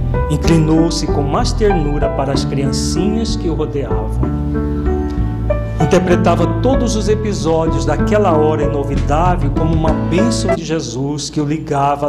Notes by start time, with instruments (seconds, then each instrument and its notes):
Already playing: upright bass E1, upright piano G3 D4 G4
0.14 upright bass D2, upright piano B4
0.44 upright bass G1, upright piano G3
0.77 upright piano D4
1.08 upright bass G1, upright piano G4
1.39 upright bass E1
1.70 upright piano G5
2.02 upright bass A1, upright piano B4 E5
2.34 upright bass D2, upright piano D3
2.65 upright piano A3
2.96 upright bass D2, upright piano F#4
3.28 upright bass A1
3.90 upright bass A1, upright piano A4
4.23 upright bass D2, upright piano D3
4.54 upright piano A3
4.85 upright bass D2, upright piano F#4
5.17 upright bass A1
5.50 upright piano D5
5.80 upright bass E1, upright piano A4 F#5
6.11 upright bass A1, upright piano A3
6.42 upright piano E4
6.73 upright bass A1, upright piano C#5
7.06 upright bass E1
7.66 upright bass E1, upright piano E4
7.99 upright bass A1, upright piano A3
8.31 upright piano E4
8.62 upright bass A1, upright piano C#5
8.94 upright bass E1, snare
9.25 high tom
9.41 mid tom
9.56 upright bass E1, upright piano E4, mid tom
9.73 floor tom
9.86 upright bass A1, upright piano A3 B3 C#4, kick, crash
10.18 upright piano E4 C#5, closed hi-hat
10.49 upright piano G4 E5, closed hi-hat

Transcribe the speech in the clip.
Inclinou-se com mais ternura para as criancinhas que o rodeavam. Interpretava todos os episódios daquela hora inovidável como uma bênção de Jesus que o ligava